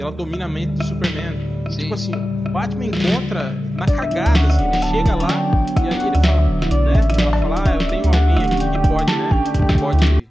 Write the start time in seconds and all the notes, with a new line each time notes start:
Already playing: D2
0.10 A2 D3 G3
0.33 cross-stick
0.81 cross-stick
1.04 snare
1.19 cross-stick
1.66 cross-stick
1.99 C#3
2.13 cross-stick
2.46 cross-stick
2.93 cross-stick, snare
2.97 snare
3.00 snare
3.04 snare
3.08 snare
3.10 snare
3.12 snare
3.14 snare
3.40 cross-stick
3.79 cross-stick
3.88 D3 F#3 B3 D4 D5, kick, closed hi-hat
4.02 E5, cross-stick
4.11 E4, closed hi-hat
4.26 D2 D4, closed hi-hat
4.35 C#4 F#5, snare, closed hi-hat
4.49 D5, cross-stick
4.58 D1 D4, closed hi-hat
4.73 D4, snare, closed hi-hat
4.82 A5, cross-stick, closed hi-hat
4.97 E4
5.06 D4, kick, closed hi-hat
5.20 C#4, closed hi-hat
5.29 D5 G5, cross-stick, snare, closed hi-hat
5.44 D4
5.53 A1 D4, kick
5.68 closed hi-hat
5.77 E4 F#5, kick, cross-stick, closed hi-hat
5.91 D4, snare
6.00 C#4, closed hi-hat
6.15 D2 D5, cross-stick, closed hi-hat
6.24 D4 E5, snare, closed hi-hat
6.38 D4
6.47 D1
6.62 E4, cross-stick, snare, closed hi-hat
6.71 B1 D4 D5, closed hi-hat
6.86 C#4
6.95 A1 D5 E5, kick, closed hi-hat
7.02 closed hi-hat
7.09 D4, cross-stick, closed hi-hat
7.14 closed hi-hat
7.18 D4 D5, snare, closed hi-hat
7.33 cowbell
7.42 D1 E4, cross-stick
7.57 D4, closed hi-hat
7.66 D3 A3 C#4 G4 E5, kick, closed hi-hat
7.80 D5, snare
7.89 D4, cross-stick, closed hi-hat
8.04 D2 D4, closed hi-hat
8.13 F#5, snare, closed hi-hat
8.27 E4
8.36 D1 D4, cross-stick, closed hi-hat
8.40 closed hi-hat
8.44 closed hi-hat
8.47 snare, closed hi-hat
8.51 C#4, closed hi-hat
8.57 D5, closed hi-hat
8.60 G5, closed hi-hat
8.75 D4, cross-stick
8.84 D4, kick, closed hi-hat
8.98 closed hi-hat
9.07 E4 A5, snare, closed hi-hat
9.22 D4
9.31 A1 C#4 G5, kick
9.46 D5, closed hi-hat
9.54 D4, kick, closed hi-hat
9.59 kick
9.62 kick
9.69 D4, kick, cross-stick, snare
9.75 kick, closed hi-hat
9.93 D2 E4, closed hi-hat
9.99 D4, cross-stick, snare, closed hi-hat
10.02 closed hi-hat
10.07 closed hi-hat
10.16 C#4